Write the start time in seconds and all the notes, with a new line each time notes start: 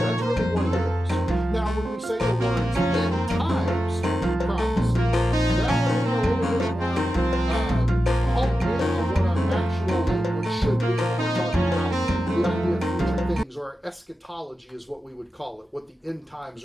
Already playing: A#2 F3 F4 C#5 F5
0.00 D#3, cowbell, high conga, low conga
0.18 A#3 A#4 C5 A#5, high conga, low agogo
0.36 F2, cowbell, high conga, low timbale, low agogo, claves
0.55 C#3 C4 A4 C5 C6, high conga
0.73 F3 F4 F5, cowbell, high conga, low agogo
0.92 high conga
1.09 D#3 C4 C5 C6, cowbell, high conga, low timbale, low agogo, claves
1.28 C2 F3 F4 F5, cowbell, high conga
1.65 A3 A4 A5
1.85 C4 C5 C6
2.03 F4 F5 F6
2.20 A#1 F3 A#3, cowbell, low agogo, claves
2.39 A#3 C4 C5 C6, high conga
2.57 cowbell, high conga, low timbale, low agogo
2.74 F2 F3 C#4 F4 F5, cowbell, high conga, low conga, low agogo, claves
2.94 D#3, cowbell, high conga
3.11 A#3 C4 A#4 A#5, high conga, low agogo
3.28 F2 A#3, cowbell, high conga, low timbale, low agogo, claves
3.48 C#3 A3 C4 C5 C6, high conga
3.67 F3 F4 F5, cowbell, high conga, low agogo
3.85 high conga
4.03 D#3 C4 C5 C6, cowbell, high conga, low timbale, low agogo, claves
4.21 C2 F3 F4 F5, cowbell, high conga
4.40 cowbell, low agogo
4.58 A3 A4 A5, high conga, low agogo, claves
4.76 A#1 C4 C5 C6, cowbell, high conga, low timbale
4.94 A#3 F4 F5 F6, cowbell, high conga
5.13 F3, cowbell, high conga, low agogo, claves
5.31 C4 D#4 C5 C6, high conga
5.49 cowbell, high conga, low timbale, low agogo
5.68 A#2 F3 C#4 F4 F5, cowbell, high conga, low conga, low agogo, claves
5.86 D#3, cowbell, high conga, low conga
6.05 A#3 C4 A#4 A#5, high conga, low agogo
6.23 F2, cowbell, high conga, low timbale, low agogo, claves
6.41 C#3 A#3 C4 C5 C6, high conga
6.60 F3 A3 F4 F5, cowbell, high conga, low agogo
6.79 C4, high conga
6.96 D#3 C4 C5 C6, cowbell, high conga, low timbale, low agogo, claves
7.14 C2 F3 C4 F4 F5, cowbell, high conga
7.33 cowbell, high conga, low agogo
7.50 A3 A4 A5, high conga, low agogo, claves
7.69 A#1 C4 C5 C6, cowbell, high conga, low timbale
7.87 F4 F5 F6, cowbell, high conga
8.06 F3 A#3, cowbell, high conga, low agogo, claves
8.26 A#3 C4 C5 C6
8.42 cowbell, high conga, low timbale, low agogo
8.60 F2 F3 C#4 F4 F5, cowbell, high conga, low conga, low agogo, claves
8.79 D#3, cowbell, high conga, low conga
8.97 A#3 C4 A#4 A#5, high conga, low agogo
9.15 F2 A#3, cowbell, high conga, low timbale, low agogo, claves
9.34 C#3 A3 C4 C5 C6, high conga
9.52 F3 F4 F5, cowbell, high conga, low agogo
9.71 high conga
9.88 D#3 C4 C5 C6, cowbell, high conga, low timbale, low agogo, claves
10.07 A2 F3 F4 F5, cowbell, high conga
10.25 cowbell, high conga, low agogo
10.43 A3 A4 A5, high conga, low agogo, claves
10.62 A#2 C4 C5 C6, cowbell, high conga, low timbale
10.80 A#3 F4 F5 F6, cowbell
10.98 F3, cowbell, high conga, low agogo, claves
11.17 C4 D#4 C5 C6, high conga
11.36 cowbell, high conga, low timbale, low agogo
11.53 F2 F3 C#4 F4 F5, cowbell, high conga, low conga, low agogo, claves
11.72 D#3, cowbell, high conga
11.90 A#3 C4 A#4 A#5, high conga, low agogo
12.08 F2, cowbell, high conga, low timbale, low agogo, claves
12.27 C#3 A3 C4 C5 C6, high conga
12.44 F3 F4 F5, cowbell, high conga, low agogo
12.63 high conga
12.81 D#3 C4 C5 C6, cowbell, low timbale, low agogo, claves
12.99 C2 F3 F4 F5, cowbell, low conga
13.18 cowbell, low agogo
13.36 A3 A4 A5, low conga, low agogo, claves